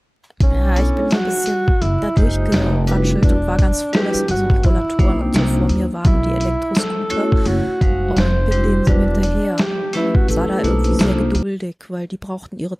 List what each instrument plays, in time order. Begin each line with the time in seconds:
0.40 upright bass B1, tenor saxophone C#4, kick, closed hi-hat
0.76 vibraphone B3 D4 E4 A4 C#5, closed hi-hat
1.11 tenor saxophone F#4, snare, closed hi-hat
1.46 closed hi-hat
1.68 kick
1.81 upright bass F#1, tenor saxophone E4, closed hi-hat
2.02 muted upright bass stroke
2.16 upright bass F#1, vibraphone G#3 D#4 F4 G4 C5, tenor saxophone D#4, kick, closed hi-hat
2.52 upright bass F1, snare, closed hi-hat
2.87 vibraphone G3 D4 E4 F#4 B4, closed hi-hat
3.23 upright bass E1, tenor saxophone D4, kick, closed hi-hat
3.59 kick, closed hi-hat
3.93 vibraphone G3 D4 E4 F#4 B4, tenor saxophone G4, snare, closed hi-hat
4.28 upright bass G1, tenor saxophone F#4, closed hi-hat
4.50 kick
4.63 upright bass A1, tenor saxophone E4, kick, closed hi-hat
4.84 muted upright bass stroke
4.99 upright bass B1, vibraphone A#3 D4 D#4 F4 C5, kick, closed hi-hat
5.21 tenor saxophone C4
5.34 upright bass C2, vibraphone A#3 D4 D#4 F4 C5, snare, closed hi-hat
5.69 upright bass D#2, closed hi-hat
6.05 upright bass B1, tenor saxophone E4, kick, closed hi-hat
6.41 closed hi-hat
6.75 tenor saxophone A4, snare, closed hi-hat
7.10 vibraphone A3 C#4 E4 F#4 C#5, closed hi-hat
7.32 kick
7.46 upright bass F#1, tenor saxophone F#4, closed hi-hat
7.66 muted upright bass stroke
7.81 upright bass F#1, vibraphone G3 G#3 D#4 C5 F5, kick, closed hi-hat
8.16 upright bass F1, tenor saxophone C5, snare, closed hi-hat
8.51 vibraphone G3 D4 E4 F#4 C5, closed hi-hat
8.87 upright bass E1, vibraphone G3 D4 E4 F#4 B4, tenor saxophone D4, kick, closed hi-hat
9.23 closed hi-hat
9.58 tenor saxophone G4, snare, closed hi-hat
9.93 vibraphone A3 C#4 E4 G4 B4, tenor saxophone E4, snare, closed hi-hat
10.15 tenor saxophone F#4, kick
10.28 upright bass A1, tenor saxophone A4, closed hi-hat
10.49 muted upright bass stroke
10.63 upright bass B1, vibraphone A#3 D4 D#4 F4 C5, closed hi-hat
10.84 closed hi-hat
10.99 upright bass C2, vibraphone A#3 D4 D#4 F4 C5, snare, closed hi-hat
11.34 upright bass D2, closed hi-hat